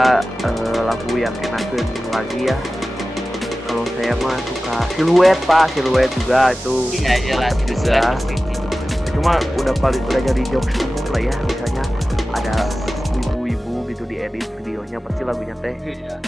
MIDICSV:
0, 0, Header, 1, 9, 480
1, 0, Start_track
1, 0, Key_signature, -2, "minor"
1, 0, Tempo, 346821
1, 66, Time_signature, 4, 2, 24, 8
1, 18486, End_track
2, 0, Start_track
2, 0, Title_t, "String section"
2, 0, Program_c, 0, 48
2, 0, Note_on_c, 0, 67, 75
2, 0, Note_on_c, 0, 74, 69
2, 8707, Note_off_c, 0, 74, 0
2, 8708, Note_off_c, 0, 67, 0
2, 18486, End_track
3, 0, Start_track
3, 0, Title_t, "Analog synth pad"
3, 0, Program_c, 1, 89
3, 0, Note_on_c, 1, 55, 81
3, 0, Note_on_c, 1, 62, 74
3, 0, Note_on_c, 1, 69, 73
3, 0, Note_on_c, 1, 70, 91
3, 1932, Note_off_c, 1, 69, 0
3, 1956, Note_off_c, 1, 70, 0
3, 1987, Note_on_c, 1, 67, 73
3, 1987, Note_on_c, 1, 74, 93
3, 9611, Note_off_c, 1, 67, 0
3, 9612, Note_off_c, 1, 55, 0
3, 9612, Note_off_c, 1, 62, 0
3, 9635, Note_off_c, 1, 74, 0
3, 9668, Note_on_c, 1, 62, 77
3, 9668, Note_on_c, 1, 70, 91
3, 9669, Note_on_c, 1, 55, 81
3, 9669, Note_on_c, 1, 69, 78
3, 17316, Note_off_c, 1, 70, 0
3, 17349, Note_on_c, 1, 72, 91
3, 18486, Note_off_c, 1, 55, 0
3, 18486, Note_off_c, 1, 62, 0
3, 18486, Note_off_c, 1, 69, 0
3, 18486, Note_off_c, 1, 72, 0
3, 18486, End_track
4, 0, Start_track
4, 0, Title_t, "Synth arpeggio sound"
4, 0, Program_c, 2, 84
4, 67, Note_on_c, 2, 55, 107
4, 170, Note_off_c, 2, 55, 0
4, 547, Note_on_c, 2, 55, 73
4, 609, Note_off_c, 2, 55, 0
4, 1027, Note_on_c, 2, 55, 83
4, 1181, Note_off_c, 2, 55, 0
4, 1266, Note_on_c, 2, 67, 96
4, 1421, Note_off_c, 2, 67, 0
4, 1507, Note_on_c, 2, 67, 104
4, 1569, Note_off_c, 2, 67, 0
4, 1747, Note_on_c, 2, 57, 78
4, 1809, Note_off_c, 2, 57, 0
4, 1987, Note_on_c, 2, 55, 87
4, 2141, Note_off_c, 2, 55, 0
4, 2227, Note_on_c, 2, 55, 80
4, 2288, Note_off_c, 2, 55, 0
4, 2947, Note_on_c, 2, 55, 106
4, 3050, Note_off_c, 2, 55, 0
4, 3186, Note_on_c, 2, 55, 77
4, 3341, Note_off_c, 2, 55, 0
4, 3427, Note_on_c, 2, 55, 79
4, 3488, Note_off_c, 2, 55, 0
4, 4146, Note_on_c, 2, 55, 105
4, 4249, Note_off_c, 2, 55, 0
4, 4385, Note_on_c, 2, 55, 78
4, 4540, Note_off_c, 2, 55, 0
4, 4626, Note_on_c, 2, 55, 75
4, 4688, Note_off_c, 2, 55, 0
4, 5346, Note_on_c, 2, 55, 98
4, 5449, Note_off_c, 2, 55, 0
4, 5586, Note_on_c, 2, 55, 79
4, 5741, Note_off_c, 2, 55, 0
4, 5826, Note_on_c, 2, 55, 86
4, 5888, Note_off_c, 2, 55, 0
4, 6546, Note_on_c, 2, 55, 97
4, 6649, Note_off_c, 2, 55, 0
4, 6786, Note_on_c, 2, 55, 84
4, 6941, Note_off_c, 2, 55, 0
4, 7026, Note_on_c, 2, 55, 76
4, 7088, Note_off_c, 2, 55, 0
4, 7746, Note_on_c, 2, 55, 102
4, 7849, Note_off_c, 2, 55, 0
4, 7987, Note_on_c, 2, 55, 79
4, 8141, Note_off_c, 2, 55, 0
4, 8226, Note_on_c, 2, 55, 74
4, 8288, Note_off_c, 2, 55, 0
4, 18486, End_track
5, 0, Start_track
5, 0, Title_t, "Wobble bass"
5, 0, Program_c, 3, 39
5, 0, Note_on_c, 3, 31, 97
5, 287, Note_off_c, 3, 31, 0
5, 306, Note_on_c, 3, 29, 95
5, 767, Note_off_c, 3, 29, 0
5, 787, Note_on_c, 3, 31, 95
5, 1488, Note_off_c, 3, 31, 0
5, 1508, Note_on_c, 3, 31, 96
5, 1968, Note_off_c, 3, 31, 0
5, 1987, Note_on_c, 3, 31, 99
5, 2688, Note_off_c, 3, 31, 0
5, 2707, Note_on_c, 3, 31, 96
5, 2928, Note_off_c, 3, 31, 0
5, 2946, Note_on_c, 3, 31, 95
5, 3407, Note_off_c, 3, 31, 0
5, 3426, Note_on_c, 3, 33, 92
5, 5327, Note_off_c, 3, 33, 0
5, 5586, Note_on_c, 3, 31, 101
5, 5807, Note_off_c, 3, 31, 0
5, 6546, Note_on_c, 3, 31, 95
5, 6767, Note_off_c, 3, 31, 0
5, 6788, Note_on_c, 3, 31, 103
5, 7248, Note_off_c, 3, 31, 0
5, 7267, Note_on_c, 3, 31, 92
5, 7968, Note_off_c, 3, 31, 0
5, 7987, Note_on_c, 3, 34, 101
5, 8448, Note_off_c, 3, 34, 0
5, 8466, Note_on_c, 3, 31, 101
5, 8707, Note_off_c, 3, 31, 0
5, 9666, Note_on_c, 3, 31, 99
5, 10127, Note_off_c, 3, 31, 0
5, 10147, Note_on_c, 3, 31, 99
5, 12047, Note_off_c, 3, 31, 0
5, 12067, Note_on_c, 3, 38, 102
5, 13248, Note_off_c, 3, 38, 0
5, 13267, Note_on_c, 3, 31, 95
5, 13487, Note_off_c, 3, 31, 0
5, 13507, Note_on_c, 3, 31, 102
5, 13967, Note_off_c, 3, 31, 0
5, 13987, Note_on_c, 3, 31, 97
5, 15888, Note_off_c, 3, 31, 0
5, 16147, Note_on_c, 3, 31, 98
5, 16607, Note_off_c, 3, 31, 0
5, 16626, Note_on_c, 3, 34, 97
5, 17327, Note_off_c, 3, 34, 0
5, 17346, Note_on_c, 3, 31, 103
5, 17807, Note_off_c, 3, 31, 0
5, 17826, Note_on_c, 3, 31, 102
5, 18486, Note_off_c, 3, 31, 0
5, 18486, End_track
6, 0, Start_track
6, 0, Title_t, "Impact"
6, 0, Program_c, 4, 103
6, 9666, Note_on_c, 4, 60, 79
6, 11587, Note_off_c, 4, 60, 0
6, 18486, End_track
7, 0, Start_track
7, 0, Title_t, "Riser"
7, 0, Program_c, 5, 103
7, 0, Note_on_c, 5, 60, 85
7, 9667, Note_off_c, 5, 60, 0
7, 18486, End_track
8, 0, Start_track
8, 0, Title_t, "Zap"
8, 0, Program_c, 6, 103
8, 17107, Note_on_c, 6, 60, 64
8, 17227, Note_off_c, 6, 60, 0
8, 18486, End_track
9, 0, Start_track
9, 0, Title_t, "Drums"
9, 66, Note_on_c, 9, 38, 66
9, 66, Note_on_c, 9, 42, 84
9, 204, Note_off_c, 9, 38, 0
9, 204, Note_off_c, 9, 42, 0
9, 306, Note_on_c, 9, 37, 43
9, 306, Note_on_c, 9, 42, 63
9, 445, Note_off_c, 9, 37, 0
9, 445, Note_off_c, 9, 42, 0
9, 546, Note_on_c, 9, 38, 68
9, 546, Note_on_c, 9, 42, 89
9, 667, Note_off_c, 9, 42, 0
9, 667, Note_on_c, 9, 42, 35
9, 685, Note_off_c, 9, 38, 0
9, 786, Note_off_c, 9, 42, 0
9, 786, Note_on_c, 9, 42, 64
9, 907, Note_off_c, 9, 42, 0
9, 907, Note_on_c, 9, 42, 36
9, 1027, Note_off_c, 9, 42, 0
9, 1027, Note_on_c, 9, 37, 48
9, 1027, Note_on_c, 9, 38, 71
9, 1027, Note_on_c, 9, 42, 92
9, 1165, Note_off_c, 9, 37, 0
9, 1165, Note_off_c, 9, 38, 0
9, 1165, Note_off_c, 9, 42, 0
9, 1267, Note_on_c, 9, 42, 59
9, 1387, Note_off_c, 9, 42, 0
9, 1387, Note_on_c, 9, 37, 53
9, 1387, Note_on_c, 9, 42, 33
9, 1507, Note_off_c, 9, 42, 0
9, 1507, Note_on_c, 9, 38, 75
9, 1507, Note_on_c, 9, 42, 95
9, 1525, Note_off_c, 9, 37, 0
9, 1646, Note_off_c, 9, 38, 0
9, 1646, Note_off_c, 9, 42, 0
9, 1747, Note_on_c, 9, 37, 48
9, 1747, Note_on_c, 9, 42, 64
9, 1867, Note_off_c, 9, 42, 0
9, 1867, Note_on_c, 9, 42, 36
9, 1886, Note_off_c, 9, 37, 0
9, 1987, Note_off_c, 9, 42, 0
9, 1987, Note_on_c, 9, 38, 71
9, 1987, Note_on_c, 9, 42, 86
9, 2125, Note_off_c, 9, 38, 0
9, 2125, Note_off_c, 9, 42, 0
9, 2227, Note_on_c, 9, 38, 71
9, 2227, Note_on_c, 9, 42, 61
9, 2365, Note_off_c, 9, 38, 0
9, 2365, Note_off_c, 9, 42, 0
9, 2467, Note_on_c, 9, 38, 77
9, 2467, Note_on_c, 9, 42, 87
9, 2587, Note_off_c, 9, 42, 0
9, 2587, Note_on_c, 9, 42, 34
9, 2605, Note_off_c, 9, 38, 0
9, 2707, Note_off_c, 9, 42, 0
9, 2707, Note_on_c, 9, 38, 77
9, 2707, Note_on_c, 9, 42, 60
9, 2826, Note_off_c, 9, 42, 0
9, 2826, Note_on_c, 9, 42, 35
9, 2845, Note_off_c, 9, 38, 0
9, 2947, Note_off_c, 9, 42, 0
9, 2947, Note_on_c, 9, 38, 80
9, 2947, Note_on_c, 9, 42, 92
9, 3085, Note_off_c, 9, 38, 0
9, 3085, Note_off_c, 9, 42, 0
9, 3187, Note_on_c, 9, 38, 78
9, 3187, Note_on_c, 9, 42, 59
9, 3307, Note_off_c, 9, 42, 0
9, 3307, Note_on_c, 9, 42, 34
9, 3325, Note_off_c, 9, 38, 0
9, 3427, Note_off_c, 9, 42, 0
9, 3427, Note_on_c, 9, 38, 83
9, 3427, Note_on_c, 9, 42, 93
9, 3565, Note_off_c, 9, 38, 0
9, 3565, Note_off_c, 9, 42, 0
9, 3666, Note_on_c, 9, 38, 78
9, 3666, Note_on_c, 9, 42, 66
9, 3786, Note_off_c, 9, 42, 0
9, 3786, Note_on_c, 9, 42, 36
9, 3805, Note_off_c, 9, 38, 0
9, 3906, Note_off_c, 9, 42, 0
9, 3906, Note_on_c, 9, 38, 84
9, 3906, Note_on_c, 9, 42, 89
9, 4044, Note_off_c, 9, 38, 0
9, 4044, Note_off_c, 9, 42, 0
9, 4146, Note_on_c, 9, 38, 81
9, 4146, Note_on_c, 9, 42, 69
9, 4284, Note_off_c, 9, 38, 0
9, 4284, Note_off_c, 9, 42, 0
9, 4385, Note_on_c, 9, 38, 87
9, 4385, Note_on_c, 9, 42, 90
9, 4506, Note_off_c, 9, 42, 0
9, 4506, Note_on_c, 9, 42, 35
9, 4524, Note_off_c, 9, 38, 0
9, 4625, Note_off_c, 9, 42, 0
9, 4625, Note_on_c, 9, 38, 85
9, 4625, Note_on_c, 9, 42, 65
9, 4745, Note_off_c, 9, 42, 0
9, 4745, Note_on_c, 9, 42, 35
9, 4764, Note_off_c, 9, 38, 0
9, 4865, Note_off_c, 9, 42, 0
9, 4865, Note_on_c, 9, 38, 89
9, 4865, Note_on_c, 9, 42, 91
9, 5004, Note_off_c, 9, 38, 0
9, 5004, Note_off_c, 9, 42, 0
9, 5105, Note_on_c, 9, 38, 88
9, 5105, Note_on_c, 9, 42, 67
9, 5225, Note_off_c, 9, 42, 0
9, 5225, Note_on_c, 9, 42, 35
9, 5244, Note_off_c, 9, 38, 0
9, 5346, Note_off_c, 9, 42, 0
9, 5346, Note_on_c, 9, 38, 96
9, 5346, Note_on_c, 9, 42, 99
9, 5484, Note_off_c, 9, 38, 0
9, 5484, Note_off_c, 9, 42, 0
9, 5586, Note_on_c, 9, 38, 91
9, 5586, Note_on_c, 9, 42, 68
9, 5706, Note_off_c, 9, 42, 0
9, 5706, Note_on_c, 9, 42, 37
9, 5724, Note_off_c, 9, 38, 0
9, 5826, Note_off_c, 9, 42, 0
9, 5826, Note_on_c, 9, 38, 91
9, 5826, Note_on_c, 9, 42, 92
9, 5946, Note_off_c, 9, 38, 0
9, 5946, Note_on_c, 9, 38, 80
9, 5964, Note_off_c, 9, 42, 0
9, 6066, Note_off_c, 9, 38, 0
9, 6066, Note_on_c, 9, 38, 91
9, 6066, Note_on_c, 9, 42, 66
9, 6186, Note_off_c, 9, 38, 0
9, 6186, Note_on_c, 9, 38, 89
9, 6204, Note_off_c, 9, 42, 0
9, 6306, Note_off_c, 9, 38, 0
9, 6306, Note_on_c, 9, 38, 96
9, 6306, Note_on_c, 9, 42, 94
9, 6426, Note_off_c, 9, 38, 0
9, 6426, Note_off_c, 9, 42, 0
9, 6426, Note_on_c, 9, 38, 75
9, 6426, Note_on_c, 9, 42, 36
9, 6546, Note_off_c, 9, 38, 0
9, 6546, Note_off_c, 9, 42, 0
9, 6546, Note_on_c, 9, 38, 101
9, 6546, Note_on_c, 9, 42, 67
9, 6666, Note_off_c, 9, 38, 0
9, 6666, Note_off_c, 9, 42, 0
9, 6666, Note_on_c, 9, 38, 84
9, 6666, Note_on_c, 9, 42, 39
9, 6786, Note_off_c, 9, 38, 0
9, 6786, Note_off_c, 9, 42, 0
9, 6786, Note_on_c, 9, 38, 105
9, 6786, Note_on_c, 9, 42, 102
9, 6906, Note_off_c, 9, 38, 0
9, 6906, Note_on_c, 9, 38, 85
9, 6924, Note_off_c, 9, 42, 0
9, 7026, Note_off_c, 9, 38, 0
9, 7026, Note_on_c, 9, 38, 89
9, 7026, Note_on_c, 9, 42, 68
9, 7146, Note_off_c, 9, 38, 0
9, 7146, Note_off_c, 9, 42, 0
9, 7146, Note_on_c, 9, 38, 85
9, 7146, Note_on_c, 9, 42, 36
9, 7266, Note_off_c, 9, 38, 0
9, 7266, Note_off_c, 9, 42, 0
9, 7266, Note_on_c, 9, 38, 99
9, 7266, Note_on_c, 9, 42, 99
9, 7386, Note_off_c, 9, 38, 0
9, 7386, Note_on_c, 9, 38, 82
9, 7404, Note_off_c, 9, 42, 0
9, 7505, Note_off_c, 9, 38, 0
9, 7505, Note_on_c, 9, 38, 102
9, 7505, Note_on_c, 9, 42, 67
9, 7626, Note_off_c, 9, 38, 0
9, 7626, Note_off_c, 9, 42, 0
9, 7626, Note_on_c, 9, 38, 91
9, 7626, Note_on_c, 9, 42, 40
9, 7745, Note_off_c, 9, 38, 0
9, 7745, Note_off_c, 9, 42, 0
9, 7745, Note_on_c, 9, 38, 97
9, 7745, Note_on_c, 9, 42, 101
9, 7865, Note_off_c, 9, 38, 0
9, 7865, Note_on_c, 9, 38, 85
9, 7884, Note_off_c, 9, 42, 0
9, 7986, Note_off_c, 9, 38, 0
9, 7986, Note_on_c, 9, 38, 104
9, 7986, Note_on_c, 9, 42, 68
9, 8106, Note_off_c, 9, 38, 0
9, 8106, Note_on_c, 9, 38, 95
9, 8124, Note_off_c, 9, 42, 0
9, 8225, Note_off_c, 9, 38, 0
9, 8225, Note_on_c, 9, 38, 103
9, 8225, Note_on_c, 9, 42, 98
9, 8346, Note_off_c, 9, 38, 0
9, 8346, Note_off_c, 9, 42, 0
9, 8346, Note_on_c, 9, 38, 84
9, 8346, Note_on_c, 9, 42, 36
9, 8465, Note_off_c, 9, 38, 0
9, 8465, Note_off_c, 9, 42, 0
9, 8465, Note_on_c, 9, 38, 109
9, 8465, Note_on_c, 9, 42, 72
9, 8585, Note_off_c, 9, 38, 0
9, 8585, Note_off_c, 9, 42, 0
9, 8585, Note_on_c, 9, 38, 95
9, 8585, Note_on_c, 9, 42, 39
9, 8724, Note_off_c, 9, 38, 0
9, 8724, Note_off_c, 9, 42, 0
9, 9666, Note_on_c, 9, 36, 118
9, 9666, Note_on_c, 9, 42, 93
9, 9666, Note_on_c, 9, 49, 98
9, 9804, Note_off_c, 9, 36, 0
9, 9804, Note_off_c, 9, 42, 0
9, 9804, Note_off_c, 9, 49, 0
9, 9906, Note_on_c, 9, 37, 50
9, 9906, Note_on_c, 9, 42, 69
9, 9906, Note_on_c, 9, 82, 61
9, 10044, Note_off_c, 9, 37, 0
9, 10044, Note_off_c, 9, 42, 0
9, 10044, Note_off_c, 9, 82, 0
9, 10146, Note_on_c, 9, 38, 124
9, 10146, Note_on_c, 9, 42, 95
9, 10266, Note_off_c, 9, 42, 0
9, 10266, Note_on_c, 9, 42, 36
9, 10284, Note_off_c, 9, 38, 0
9, 10385, Note_off_c, 9, 42, 0
9, 10385, Note_on_c, 9, 42, 68
9, 10385, Note_on_c, 9, 82, 59
9, 10386, Note_on_c, 9, 36, 104
9, 10506, Note_off_c, 9, 42, 0
9, 10506, Note_on_c, 9, 42, 39
9, 10524, Note_off_c, 9, 36, 0
9, 10524, Note_off_c, 9, 82, 0
9, 10626, Note_off_c, 9, 42, 0
9, 10626, Note_on_c, 9, 42, 106
9, 10764, Note_off_c, 9, 42, 0
9, 10866, Note_on_c, 9, 36, 105
9, 10866, Note_on_c, 9, 42, 67
9, 10866, Note_on_c, 9, 82, 57
9, 10986, Note_off_c, 9, 42, 0
9, 10986, Note_on_c, 9, 42, 38
9, 11004, Note_off_c, 9, 36, 0
9, 11005, Note_off_c, 9, 82, 0
9, 11106, Note_off_c, 9, 42, 0
9, 11106, Note_on_c, 9, 38, 121
9, 11106, Note_on_c, 9, 42, 97
9, 11245, Note_off_c, 9, 38, 0
9, 11245, Note_off_c, 9, 42, 0
9, 11346, Note_on_c, 9, 37, 51
9, 11346, Note_on_c, 9, 42, 70
9, 11346, Note_on_c, 9, 82, 64
9, 11466, Note_off_c, 9, 37, 0
9, 11466, Note_off_c, 9, 42, 0
9, 11466, Note_off_c, 9, 82, 0
9, 11466, Note_on_c, 9, 37, 61
9, 11466, Note_on_c, 9, 42, 38
9, 11466, Note_on_c, 9, 82, 28
9, 11586, Note_off_c, 9, 42, 0
9, 11586, Note_on_c, 9, 36, 126
9, 11586, Note_on_c, 9, 42, 91
9, 11605, Note_off_c, 9, 37, 0
9, 11605, Note_off_c, 9, 82, 0
9, 11724, Note_off_c, 9, 36, 0
9, 11724, Note_off_c, 9, 42, 0
9, 11826, Note_on_c, 9, 37, 51
9, 11826, Note_on_c, 9, 42, 70
9, 11826, Note_on_c, 9, 82, 57
9, 11964, Note_off_c, 9, 37, 0
9, 11964, Note_off_c, 9, 42, 0
9, 11964, Note_off_c, 9, 82, 0
9, 12067, Note_on_c, 9, 38, 127
9, 12067, Note_on_c, 9, 42, 100
9, 12186, Note_off_c, 9, 42, 0
9, 12186, Note_on_c, 9, 42, 35
9, 12205, Note_off_c, 9, 38, 0
9, 12306, Note_on_c, 9, 36, 108
9, 12307, Note_off_c, 9, 42, 0
9, 12307, Note_on_c, 9, 42, 67
9, 12307, Note_on_c, 9, 82, 58
9, 12427, Note_off_c, 9, 42, 0
9, 12427, Note_on_c, 9, 42, 41
9, 12445, Note_off_c, 9, 36, 0
9, 12445, Note_off_c, 9, 82, 0
9, 12546, Note_off_c, 9, 42, 0
9, 12546, Note_on_c, 9, 36, 64
9, 12546, Note_on_c, 9, 37, 51
9, 12546, Note_on_c, 9, 42, 96
9, 12685, Note_off_c, 9, 36, 0
9, 12685, Note_off_c, 9, 37, 0
9, 12685, Note_off_c, 9, 42, 0
9, 12786, Note_on_c, 9, 36, 110
9, 12786, Note_on_c, 9, 42, 66
9, 12786, Note_on_c, 9, 82, 56
9, 12906, Note_off_c, 9, 42, 0
9, 12906, Note_off_c, 9, 82, 0
9, 12906, Note_on_c, 9, 37, 56
9, 12906, Note_on_c, 9, 42, 39
9, 12906, Note_on_c, 9, 82, 27
9, 12925, Note_off_c, 9, 36, 0
9, 13026, Note_off_c, 9, 42, 0
9, 13026, Note_on_c, 9, 38, 127
9, 13026, Note_on_c, 9, 42, 96
9, 13045, Note_off_c, 9, 37, 0
9, 13045, Note_off_c, 9, 82, 0
9, 13164, Note_off_c, 9, 38, 0
9, 13164, Note_off_c, 9, 42, 0
9, 13266, Note_on_c, 9, 37, 54
9, 13266, Note_on_c, 9, 42, 70
9, 13266, Note_on_c, 9, 82, 59
9, 13386, Note_off_c, 9, 42, 0
9, 13386, Note_off_c, 9, 82, 0
9, 13386, Note_on_c, 9, 42, 39
9, 13386, Note_on_c, 9, 82, 27
9, 13405, Note_off_c, 9, 37, 0
9, 13506, Note_off_c, 9, 42, 0
9, 13506, Note_on_c, 9, 36, 125
9, 13506, Note_on_c, 9, 42, 87
9, 13524, Note_off_c, 9, 82, 0
9, 13644, Note_off_c, 9, 36, 0
9, 13645, Note_off_c, 9, 42, 0
9, 13746, Note_on_c, 9, 37, 50
9, 13746, Note_on_c, 9, 42, 61
9, 13746, Note_on_c, 9, 82, 58
9, 13884, Note_off_c, 9, 37, 0
9, 13884, Note_off_c, 9, 42, 0
9, 13884, Note_off_c, 9, 82, 0
9, 13986, Note_on_c, 9, 38, 127
9, 13986, Note_on_c, 9, 42, 88
9, 14106, Note_off_c, 9, 42, 0
9, 14106, Note_on_c, 9, 42, 34
9, 14124, Note_off_c, 9, 38, 0
9, 14226, Note_off_c, 9, 42, 0
9, 14226, Note_on_c, 9, 36, 107
9, 14226, Note_on_c, 9, 42, 62
9, 14226, Note_on_c, 9, 82, 57
9, 14346, Note_off_c, 9, 42, 0
9, 14346, Note_on_c, 9, 42, 37
9, 14364, Note_off_c, 9, 36, 0
9, 14365, Note_off_c, 9, 82, 0
9, 14467, Note_off_c, 9, 42, 0
9, 14467, Note_on_c, 9, 42, 94
9, 14605, Note_off_c, 9, 42, 0
9, 14706, Note_on_c, 9, 36, 106
9, 14707, Note_on_c, 9, 42, 61
9, 14707, Note_on_c, 9, 82, 52
9, 14827, Note_off_c, 9, 42, 0
9, 14827, Note_on_c, 9, 42, 36
9, 14844, Note_off_c, 9, 36, 0
9, 14845, Note_off_c, 9, 82, 0
9, 14946, Note_off_c, 9, 42, 0
9, 14946, Note_on_c, 9, 38, 127
9, 14946, Note_on_c, 9, 42, 92
9, 15085, Note_off_c, 9, 38, 0
9, 15085, Note_off_c, 9, 42, 0
9, 15186, Note_on_c, 9, 37, 52
9, 15186, Note_on_c, 9, 42, 66
9, 15186, Note_on_c, 9, 82, 57
9, 15306, Note_off_c, 9, 37, 0
9, 15306, Note_off_c, 9, 42, 0
9, 15306, Note_off_c, 9, 82, 0
9, 15306, Note_on_c, 9, 37, 59
9, 15306, Note_on_c, 9, 42, 38
9, 15306, Note_on_c, 9, 82, 27
9, 15426, Note_off_c, 9, 42, 0
9, 15426, Note_on_c, 9, 36, 118
9, 15426, Note_on_c, 9, 42, 87
9, 15445, Note_off_c, 9, 37, 0
9, 15445, Note_off_c, 9, 82, 0
9, 15565, Note_off_c, 9, 36, 0
9, 15565, Note_off_c, 9, 42, 0
9, 15666, Note_on_c, 9, 37, 47
9, 15666, Note_on_c, 9, 42, 62
9, 15666, Note_on_c, 9, 82, 56
9, 15805, Note_off_c, 9, 37, 0
9, 15805, Note_off_c, 9, 42, 0
9, 15805, Note_off_c, 9, 82, 0
9, 15907, Note_on_c, 9, 38, 124
9, 15907, Note_on_c, 9, 42, 93
9, 16027, Note_off_c, 9, 42, 0
9, 16027, Note_on_c, 9, 42, 33
9, 16045, Note_off_c, 9, 38, 0
9, 16146, Note_on_c, 9, 36, 109
9, 16147, Note_off_c, 9, 42, 0
9, 16147, Note_on_c, 9, 42, 64
9, 16147, Note_on_c, 9, 82, 58
9, 16267, Note_off_c, 9, 42, 0
9, 16267, Note_on_c, 9, 42, 34
9, 16285, Note_off_c, 9, 36, 0
9, 16286, Note_off_c, 9, 82, 0
9, 16386, Note_on_c, 9, 36, 64
9, 16387, Note_off_c, 9, 42, 0
9, 16387, Note_on_c, 9, 37, 48
9, 16387, Note_on_c, 9, 42, 91
9, 16525, Note_off_c, 9, 36, 0
9, 16525, Note_off_c, 9, 37, 0
9, 16525, Note_off_c, 9, 42, 0
9, 16626, Note_on_c, 9, 36, 116
9, 16627, Note_on_c, 9, 42, 63
9, 16627, Note_on_c, 9, 82, 57
9, 16747, Note_off_c, 9, 42, 0
9, 16747, Note_off_c, 9, 82, 0
9, 16747, Note_on_c, 9, 37, 57
9, 16747, Note_on_c, 9, 42, 35
9, 16747, Note_on_c, 9, 82, 26
9, 16765, Note_off_c, 9, 36, 0
9, 16866, Note_off_c, 9, 42, 0
9, 16866, Note_on_c, 9, 38, 121
9, 16866, Note_on_c, 9, 42, 91
9, 16885, Note_off_c, 9, 37, 0
9, 16885, Note_off_c, 9, 82, 0
9, 17005, Note_off_c, 9, 38, 0
9, 17005, Note_off_c, 9, 42, 0
9, 17107, Note_on_c, 9, 37, 49
9, 17107, Note_on_c, 9, 42, 64
9, 17107, Note_on_c, 9, 82, 60
9, 17226, Note_off_c, 9, 42, 0
9, 17226, Note_off_c, 9, 82, 0
9, 17226, Note_on_c, 9, 42, 34
9, 17226, Note_on_c, 9, 82, 29
9, 17245, Note_off_c, 9, 37, 0
9, 17346, Note_off_c, 9, 42, 0
9, 17346, Note_on_c, 9, 36, 115
9, 17346, Note_on_c, 9, 42, 86
9, 17365, Note_off_c, 9, 82, 0
9, 17484, Note_off_c, 9, 42, 0
9, 17485, Note_off_c, 9, 36, 0
9, 17586, Note_on_c, 9, 37, 45
9, 17586, Note_on_c, 9, 42, 64
9, 17586, Note_on_c, 9, 82, 60
9, 17724, Note_off_c, 9, 37, 0
9, 17724, Note_off_c, 9, 42, 0
9, 17724, Note_off_c, 9, 82, 0
9, 17826, Note_on_c, 9, 38, 126
9, 17826, Note_on_c, 9, 42, 91
9, 17946, Note_off_c, 9, 42, 0
9, 17946, Note_on_c, 9, 42, 32
9, 17964, Note_off_c, 9, 38, 0
9, 18066, Note_off_c, 9, 42, 0
9, 18066, Note_on_c, 9, 36, 103
9, 18066, Note_on_c, 9, 42, 62
9, 18066, Note_on_c, 9, 82, 59
9, 18186, Note_off_c, 9, 42, 0
9, 18186, Note_on_c, 9, 42, 36
9, 18204, Note_off_c, 9, 82, 0
9, 18205, Note_off_c, 9, 36, 0
9, 18306, Note_off_c, 9, 42, 0
9, 18306, Note_on_c, 9, 42, 94
9, 18445, Note_off_c, 9, 42, 0
9, 18486, End_track
0, 0, End_of_file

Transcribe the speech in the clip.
eh, lagu yang enakin lagi ya kalau saya mah suka siluet pak siluet juga itu iya jelas mantep itu juga. pasti. itu mah udah paling udah jadi jokes umum lah ya misalnya ada wibu-wibu gitu di edit videonya pasti lagunya teh Iya.